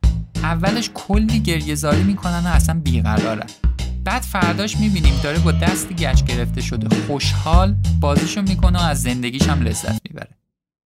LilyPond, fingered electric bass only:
\new Staff \with { instrumentName = "Fingered electric bass" } { \clef bass \time 4/4 \key e \mixolydian \tempo 4 = 96 a,,16 r16 a,,8 r4 d,4 fis,16 r16 b,,8 | e,16 r16 e,8 r4 b,,4 gis,16 r16 d,8 | \key a \mixolydian a,,16 r16 e,8 r8 a,,16 cis,16 a,,8. a,8 r16 g,,16 r16 | g,,8 e,8 r8 a,,16 g,,16 a,,8 r8 e,8 r16 a,16 | }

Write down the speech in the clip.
اولش کلی گریهزاری می‌کنن و اصلا بیقرارن. بعد فرداش می‌بینیم داره با دست گچ گرفته شده خوشحال بازیشو می‌کنه و از زندگیش هم لذت می‌بره.